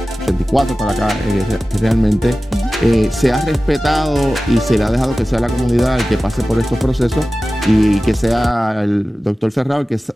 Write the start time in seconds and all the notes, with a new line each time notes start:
Already playing: F1 C4 F4 A4 E5 G5
0.07 A5, closed hi-hat
0.11 closed hi-hat
0.14 closed hi-hat
0.28 F1 C4 F4 A4 A5, kick, closed hi-hat
0.48 E4, closed hi-hat
0.59 F1 C4 F4 A4 E5 A5, closed hi-hat
0.69 A5, closed hi-hat
0.79 A5, closed hi-hat
0.89 F1 C4 F4 A4 E5 G5 A5, closed hi-hat, open hi-hat
0.96 A5, closed hi-hat
1.10 E4 A5, clap, closed hi-hat
1.20 F1 C4 F4 A4 E5 A5
1.30 A5, closed hi-hat
1.40 closed hi-hat
1.50 F1 C4 F4 A4 E5 G5, closed hi-hat
1.61 kick, closed hi-hat
1.71 E4, closed hi-hat
1.74 closed hi-hat
1.78 closed hi-hat
1.91 G1 D4 G4 F5, kick, closed hi-hat
2.12 F4, closed hi-hat
2.22 G1 D4 G4 A#4 F5 A5, closed hi-hat
2.32 D4, closed hi-hat
2.42 closed hi-hat
2.52 G1 D4 G4 A#4 D5 F5 A5, kick, closed hi-hat, open hi-hat
2.59 G5, closed hi-hat
2.73 F4, clap, closed hi-hat
2.83 G1 D4 G4 A#4 F5 A5
2.93 D4 D5, kick, closed hi-hat
3.04 D5, closed hi-hat
3.14 G1 D4 G4 A#4 F5 G5, closed hi-hat
3.24 closed hi-hat
3.34 F4 G5, closed hi-hat
3.38 closed hi-hat
3.41 closed hi-hat
3.54 G1 D4 G4 A#4 F5 A5, kick, closed hi-hat
3.75 F5, closed hi-hat
3.85 G1 D4 G4 A#4 F5 A5, closed hi-hat
3.95 F4, closed hi-hat
4.06 closed hi-hat
4.16 G1 D4 G4 A#4 F5 A5, closed hi-hat, open hi-hat
4.22 closed hi-hat
4.36 F5, clap, closed hi-hat
4.46 G1 D4 G4 A#4 F5 A5
4.56 D5, closed hi-hat
4.67 D4 D5, closed hi-hat
4.77 G1 D4 G4 A#4 F5 G5, closed hi-hat
4.87 D4, kick, closed hi-hat
4.97 closed hi-hat
5.01 closed hi-hat
5.04 A4, closed hi-hat
5.18 A1 E4 G4 A4 E5, kick, closed hi-hat
5.38 A5, closed hi-hat
5.48 A1 C4 G4 A4 E5 A5, closed hi-hat
5.58 G4, closed hi-hat
5.69 closed hi-hat
5.79 A1 C4 E4 G4 A4 D5 E5 A5, kick, closed hi-hat, open hi-hat
5.86 G5, closed hi-hat
5.99 A5, clap, closed hi-hat
6.10 A1 C4 G4 A4 E5 A5
6.20 G4, kick, closed hi-hat
6.30 closed hi-hat
6.40 A1 C4 E4 G4 A4 E5 G5, closed hi-hat
6.50 closed hi-hat
6.61 A5, closed hi-hat
6.64 closed hi-hat
6.67 closed hi-hat
6.81 A1 C4 G4 A4 E5, kick, closed hi-hat
7.01 E4, closed hi-hat
7.12 A1 C4 G4 A4 E5 A5, closed hi-hat
7.22 A5, closed hi-hat
7.32 A5, closed hi-hat
7.42 A1 C4 G4 A4 E5 G5 A5, closed hi-hat, open hi-hat
7.49 A5, closed hi-hat
7.63 E4 A5, clap, closed hi-hat
7.73 A1 C4 G4 A4 E5 A5
7.83 A5, closed hi-hat
7.93 closed hi-hat
8.03 A1 C4 G4 A4 E5 G5, closed hi-hat
8.14 kick, closed hi-hat
8.24 E4, closed hi-hat
8.27 closed hi-hat
8.31 closed hi-hat
8.44 D2 C4 F4 D5 A5, kick, closed hi-hat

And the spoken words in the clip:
84 para acá, eh, re- realmente eh, se ha respetado y se le ha dejado que sea la comunidad el que pase por estos procesos y que sea el doctor Ferrao el que,